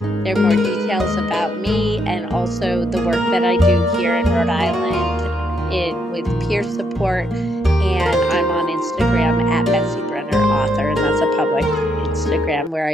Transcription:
0.00 0.54 G#1 medium
0.00 0.34 G#3 medium
0.00 0.34 D#4 soft
0.35 0.66 G#3 soft
0.35 0.50 A#4 medium
0.50 0.57 B4 medium
0.57 0.64 A#4 medium
0.65 0.98 D#4 soft
0.65 1.00 B4 medium
0.99 1.21 D#2 medium
0.99 1.31 G#3 soft
0.99 1.33 D#5 medium
1.32 1.64 D#4 soft
1.32 1.42 B4 medium
1.65 2.08 A1 medium
1.65 1.97 G#3 soft
1.65 1.75 G#4 medium
1.98 2.29 D#4 soft
2.30 3.14 A#1 medium
2.30 2.61 A#3 medium
2.63 2.93 A#3 soft
2.94 3.26 A#3 soft
2.94 3.02 G#4 medium
3.13 3.61 A#4 medium
3.27 3.58 A#3 soft
3.59 3.80 F2 medium
3.59 3.91 A#3 medium
3.59 3.94 D5 medium
3.92 4.24 A#3 soft
3.92 4.27 A#4 medium
4.24 4.67 F2 medium
4.24 4.57 A#3 medium
4.24 4.59 G#4 medium
4.58 4.90 A#3 soft
4.58 4.65 F#4 medium
4.66 4.72 F4 medium
4.73 4.92 F#4 medium
4.90 5.78 D#2 medium
4.90 5.56 D#3 medium
4.90 6.93 F4 medium
5.25 5.57 A#3 soft
5.58 5.90 D#3 soft
5.91 6.24 A#3 soft
6.25 6.49 A#1 medium
6.25 6.59 D#3 soft
6.60 6.94 A#3 soft
6.95 7.41 A#1 medium
6.95 7.29 D#3 soft
7.31 7.64 A#3 soft
7.64 8.52 D#2 medium
7.64 8.30 D#3 medium
7.64 8.00 G4 medium
8.00 8.05 C5 medium
8.06 8.12 A#4 medium
8.13 8.96 C5 medium
8.32 8.86 D#4 soft
8.32 8.86 F4 soft
8.32 8.86 G4 soft
8.99 9.85 A#1 medium
8.99 9.64 A#3 medium
8.99 9.66 A#4 medium
9.66 10.19 D#4 soft
9.66 10.19 F4 soft
9.66 10.19 G4 soft
9.66 10.28 D5 medium
10.31 11.16 G#1 medium
10.31 10.95 G#3 medium
10.31 10.96 C5 medium
10.96 11.47 D#4 soft
10.96 11.47 G#4 soft
10.96 11.48 A#4 medium
10.96 11.63 A#4 medium
11.60 12.44 D#2 medium
11.60 12.23 D#3 medium
11.60 12.54 G#4 medium
12.25 12.67 D#4 soft
12.25 12.67 G#4 soft
12.25 12.67 A#4 soft

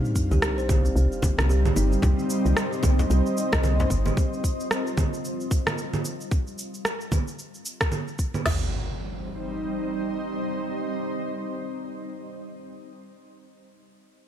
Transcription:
0.00 6.32 G3 medium
0.00 1.36 F5 loud
0.00 sub drop medium
0.05 6.31 C4 medium
0.05 shaker soft
0.16 kick medium
0.16 shaker medium
0.31 0.39 C2 medium
0.31 0.42 G4 loud
0.31 high conga medium
0.31 shaker soft
0.36 3.84 D#4 medium
0.42 cross-stick medium
0.42 shaker soft
0.58 0.68 C5 medium
0.58 6.31 C5 medium
0.58 shaker soft
0.69 0.90 C2 medium
0.69 kick loud
0.69 high bongo soft
0.69 low conga medium
0.69 shaker medium
0.85 1.22 C4 medium
0.85 shaker soft
0.89 6.31 D#5 medium
0.96 1.07 C2 medium
0.96 shaker soft
1.12 shaker soft
1.22 1.37 C4 medium
1.22 kick loud
1.22 high conga medium
1.22 low conga medium
1.22 shaker medium
1.38 1.71 C2 loud
1.38 cross-stick medium
1.38 low conga medium
1.38 shaker soft
1.49 1.58 G4 medium
1.49 shaker soft
1.65 low conga medium
1.65 shaker soft
1.76 1.97 G1 medium
1.76 2.02 D#4 medium
1.76 high bongo medium
1.76 shaker medium
1.92 high conga soft
1.92 shaker soft
2.02 2.14 C2 loud
2.02 kick loud
2.02 low conga medium
2.02 shaker soft
2.19 high conga soft
2.19 shaker soft
2.30 shaker medium
2.45 2.53 C2 medium
2.45 high conga medium
2.45 shaker soft
2.57 cross-stick medium
2.57 shaker soft
2.73 shaker soft
2.83 3.04 C2 medium
2.83 kick loud
2.83 high bongo soft
2.83 low conga medium
2.83 shaker medium
2.99 low conga medium
2.99 shaker soft
3.10 3.21 C2 medium
3.10 high bongo medium
3.10 shaker soft
3.26 shaker soft
3.37 shaker medium
3.53 3.85 C2 loud
3.53 kick loud
3.53 cross-stick medium
3.53 high bongo medium
3.53 shaker soft
3.63 high bongo medium
3.63 low conga medium
3.63 shaker soft
3.67 6.31 F4 medium
3.80 low conga medium
3.80 shaker soft
3.90 4.11 G1 medium
3.90 kick medium
3.90 high conga medium
3.90 shaker medium
4.06 high bongo medium
4.06 low conga medium
4.06 shaker soft
4.17 kick loud
4.17 shaker soft
4.33 shaker soft
4.44 kick medium
4.44 shaker medium
4.60 shaker soft
4.71 cross-stick medium
4.71 shaker soft
4.87 shaker soft
4.97 kick loud
4.97 low conga medium
4.97 shaker medium
5.14 shaker soft
5.25 shaker soft
5.41 shaker soft
5.51 kick loud
5.51 shaker medium
5.67 cross-stick medium
5.67 low conga medium
5.67 shaker soft
5.78 shaker soft
5.93 low conga medium
5.93 shaker soft
6.05 shaker medium
6.21 shaker soft
6.31 kick loud
6.31 shaker soft
6.47 shaker soft
6.58 shaker medium
6.74 shaker soft
6.85 cross-stick medium
6.85 shaker soft
7.01 shaker soft
7.12 kick loud
7.12 low conga medium
7.12 shaker medium
7.28 shaker soft
7.39 shaker soft
7.54 shaker soft
7.66 shaker medium
7.81 kick medium
7.81 cross-stick medium
7.81 shaker soft
7.92 low conga medium
7.92 shaker soft
8.08 shaker soft
8.19 kick medium
8.19 shaker medium
8.34 low conga medium
8.34 shaker soft
8.46 11.52 G3 medium
8.46 snare medium
8.46 floor tom medium
8.46 crash medium
8.46 impact medium
8.55 11.62 C4 medium
8.63 11.70 D#4 medium
8.71 11.77 C5 medium
8.78 11.85 D#5 medium

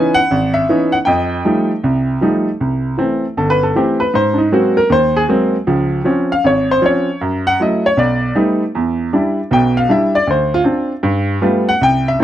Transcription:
0.00 0.18 E3 medium
0.00 0.17 B3 soft
0.00 0.18 C#4 medium
0.00 0.18 D#4 medium
0.00 0.27 B4 medium
0.00 0.12 G#5 medium
0.14 0.54 F#5 loud
0.31 0.63 G#1 medium
0.54 0.89 E5 medium
0.69 0.94 E3 medium
0.69 0.95 B3 medium
0.69 0.95 C#4 medium
0.69 0.95 D#4 medium
0.92 0.97 F#5 medium
1.05 1.39 F2 medium
1.05 2.18 D#5 medium
1.05 2.16 G5 medium
1.45 1.71 F3 medium
1.45 1.71 G3 soft
1.45 1.71 A3 soft
1.45 1.71 D#4 medium
1.84 2.16 C2 medium
2.21 2.47 F3 medium
2.21 2.48 G3 medium
2.21 2.48 A3 medium
2.21 2.48 D#4 medium
2.61 2.93 C2 medium
2.98 3.24 E3 soft
2.98 3.24 A3 soft
2.98 3.24 C4 medium
3.37 3.70 G1 medium
3.37 3.49 A4 medium
3.50 3.62 B4 medium
3.63 3.75 A4 medium
3.76 4.01 E3 medium
3.76 4.01 A3 soft
3.76 4.01 C4 medium
3.76 3.99 G4 medium
4.00 4.13 B4 medium
4.14 4.46 G#2 medium
4.14 4.38 C5 medium
4.34 4.36 D4 soft
4.38 4.51 D#4 medium
4.52 4.78 F#3 medium
4.52 4.78 G#3 soft
4.52 4.78 A#3 soft
4.52 4.78 C4 medium
4.52 4.76 F#4 medium
4.77 4.90 A#4 medium
4.90 5.23 D#2 medium
4.90 5.15 C5 medium
5.16 5.24 G#4 medium
5.29 5.54 F#3 medium
5.29 5.55 G#3 medium
5.29 5.55 A#3 medium
5.29 5.55 C4 medium
5.67 6.00 C#2 medium
5.67 6.00 F3 medium
6.04 6.31 F3 medium
6.04 6.31 C4 soft
6.04 6.31 C#4 medium
6.32 6.44 F5 medium
6.44 6.77 G#1 medium
6.44 6.69 C#5 medium
6.71 6.83 C5 medium
6.82 7.08 F3 medium
6.82 7.08 C4 soft
6.82 7.08 C#4 medium
6.86 7.19 C#5 medium
7.21 7.54 F#2 medium
7.47 7.59 F#5 medium
7.60 7.85 F#3 medium
7.60 7.86 A3 soft
7.60 7.86 E4 medium
7.60 7.84 D#5 medium
7.86 7.98 C#5 medium
7.97 8.30 B1 medium
7.97 8.34 D5 medium
8.35 8.62 G3 medium
8.35 8.61 A3 soft
8.35 8.62 B3 soft
8.35 8.62 D#4 medium
8.75 9.08 E2 medium
9.13 9.39 G3 medium
9.13 9.39 D4 soft
9.13 9.39 E4 medium
9.51 9.84 B1 medium
9.51 9.84 B2 medium
9.51 9.76 G5 medium
9.77 9.89 F5 medium
9.89 10.15 G3 medium
9.89 10.15 D4 medium
9.89 10.15 E4 medium
9.89 10.14 E5 medium
10.15 10.28 D5 medium
10.27 10.60 D2 medium
10.27 10.53 C5 medium
10.54 10.62 F4 medium
10.64 10.91 C4 medium
10.64 10.92 D4 soft
10.64 10.92 F4 medium
11.03 11.37 G2 medium
11.42 11.68 G3 medium
11.42 11.68 A3 medium
11.42 11.68 B3 medium
11.42 11.69 F4 medium
11.69 11.81 F#5 medium
11.81 12.14 C2 medium
11.81 12.06 G5 medium
12.08 12.20 E5 medium
12.19 12.23 A3 medium
12.19 12.23 C4 medium
12.19 12.23 E4 medium

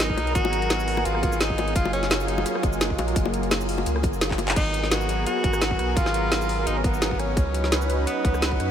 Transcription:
0.00 0.16 G#1 loud
0.00 1.71 F#3 medium
0.00 1.73 B3 medium
0.00 0.31 D#4 loud
0.00 4.52 G#4 medium
0.00 1.73 A#4 medium
0.00 snare loud
0.00 closed hi-hat medium
0.00 cabasa medium
0.10 kick medium
0.17 0.34 B1 loud
0.17 closed hi-hat medium
0.17 high bongo medium
0.27 closed hi-hat soft
0.35 1.04 G#1 loud
0.35 1.07 F#4 loud
0.35 kick loud
0.35 closed hi-hat medium
0.35 cabasa medium
0.45 high bongo loud
0.53 closed hi-hat medium
0.53 cabasa soft
0.62 closed hi-hat soft
0.70 snare loud
0.70 closed hi-hat loud
0.70 high bongo medium
0.70 cabasa medium
0.80 cabasa medium
0.88 open hi-hat medium
0.97 cross-stick soft
0.97 high bongo medium
1.05 1.74 G#1 loud
1.05 1.42 F4 loud
1.05 closed hi-hat medium
1.05 cabasa medium
1.15 cross-stick medium
1.23 kick loud
1.23 closed hi-hat medium
1.23 high bongo medium
1.23 cabasa soft
1.32 cabasa medium
1.40 1.75 D#4 loud
1.40 snare loud
1.40 closed hi-hat medium
1.40 cabasa medium
1.50 kick medium
1.58 cross-stick soft
1.58 closed hi-hat medium
1.58 high bongo medium
1.68 closed hi-hat soft
1.75 2.45 F#1 loud
1.75 4.53 F#3 medium
1.75 4.53 A#3 medium
1.75 1.92 F4 loud
1.75 4.53 F4 medium
1.75 kick loud
1.75 closed hi-hat loud
1.75 cabasa medium
1.85 high bongo medium
1.93 2.30 C#4 loud
1.93 closed hi-hat medium
1.93 cabasa soft
2.03 snare soft
2.03 closed hi-hat soft
2.10 snare loud
2.10 closed hi-hat loud
2.10 high bongo medium
2.10 cabasa medium
2.20 cabasa medium
2.28 2.47 D#4 loud
2.28 closed hi-hat medium
2.38 high bongo medium
2.46 2.65 C#4 loud
2.46 cross-stick soft
2.46 closed hi-hat medium
2.46 cabasa medium
2.55 cross-stick medium
2.63 2.97 F#1 loud
2.63 3.34 G#3 medium
2.63 kick loud
2.63 closed hi-hat medium
2.63 high bongo medium
2.63 cabasa soft
2.73 cabasa medium
2.81 snare loud
2.81 closed hi-hat medium
2.81 cabasa medium
2.90 kick medium
2.99 3.15 A#1 loud
2.99 closed hi-hat medium
2.99 high bongo loud
3.08 closed hi-hat soft
3.16 3.85 F#1 loud
3.16 kick loud
3.16 closed hi-hat loud
3.16 cabasa medium
3.26 high bongo medium
3.34 closed hi-hat medium
3.34 cabasa soft
3.43 closed hi-hat soft
3.51 snare loud
3.51 closed hi-hat loud
3.51 high bongo medium
3.51 cabasa medium
3.61 cabasa medium
3.69 open hi-hat medium
3.69 cabasa soft
3.78 high bongo medium
3.86 4.05 C#2 medium
3.86 closed hi-hat loud
3.86 cabasa medium
3.96 cross-stick medium
4.03 4.38 F#1 loud
4.03 kick loud
4.03 closed hi-hat medium
4.03 high bongo medium
4.03 cabasa soft
4.13 cabasa medium
4.21 snare loud
4.21 closed hi-hat loud
4.21 cabasa medium
4.31 kick medium
4.31 clap medium
4.38 4.55 F#1 loud
4.38 closed hi-hat medium
4.38 high bongo medium
4.48 clap loud
4.48 closed hi-hat soft
4.56 5.25 G#1 loud
4.56 8.71 F#3 medium
4.56 7.34 B3 medium
4.56 4.93 D#4 loud
4.56 7.34 G#4 medium
4.56 7.34 A#4 loud
4.56 kick loud
4.56 closed hi-hat loud
4.56 crash loud
4.56 cabasa medium
4.74 closed hi-hat medium
4.84 snare soft
4.91 5.26 F#4 loud
4.91 snare loud
4.91 closed hi-hat loud
4.91 cabasa soft
5.01 cabasa medium
5.09 closed hi-hat medium
5.09 cabasa soft
5.26 5.98 F#4 loud
5.26 closed hi-hat loud
5.26 cabasa soft
5.44 5.78 G#1 loud
5.44 kick loud
5.44 closed hi-hat medium
5.53 cross-stick soft
5.53 cabasa medium
5.62 snare loud
5.62 closed hi-hat loud
5.62 cabasa medium
5.71 kick medium
5.79 5.95 B1 loud
5.79 cross-stick soft
5.79 closed hi-hat medium
5.96 6.66 G#1 loud
5.96 6.68 F4 loud
5.96 kick loud
5.96 closed hi-hat medium
5.96 cabasa soft
6.06 cross-stick soft
6.06 snare soft
6.14 closed hi-hat medium
6.32 snare loud
6.32 closed hi-hat medium
6.32 cabasa soft
6.41 cabasa medium
6.49 open hi-hat medium
6.49 cabasa soft
6.66 7.36 G#1 medium
6.66 6.79 D#4 loud
6.66 closed hi-hat loud
6.66 cabasa soft
6.78 6.85 C#4 medium
6.84 7.20 B3 loud
6.84 kick loud
6.84 closed hi-hat medium
6.94 cabasa medium
7.02 snare loud
7.02 closed hi-hat loud
7.02 cabasa soft
7.11 kick medium
7.19 8.06 C#4 loud
7.19 cross-stick soft
7.19 closed hi-hat medium
7.37 8.06 C#2 loud
7.37 8.71 C#4 medium
7.37 8.71 D#4 medium
7.37 8.71 B4 loud
7.37 kick loud
7.37 closed hi-hat medium
7.37 cabasa soft
7.54 closed hi-hat medium
7.64 snare soft
7.72 snare loud
7.72 closed hi-hat medium
7.72 cabasa soft
7.81 cabasa medium
7.90 closed hi-hat medium
7.90 cabasa soft
8.07 8.71 B3 loud
8.07 closed hi-hat medium
8.07 cabasa soft
8.25 8.58 C#2 loud
8.25 kick loud
8.25 closed hi-hat medium
8.34 cross-stick medium
8.34 cabasa medium
8.42 snare loud
8.42 closed hi-hat medium
8.42 cabasa soft
8.52 kick medium
8.60 8.71 F#2 loud
8.60 cross-stick soft
8.60 closed hi-hat medium

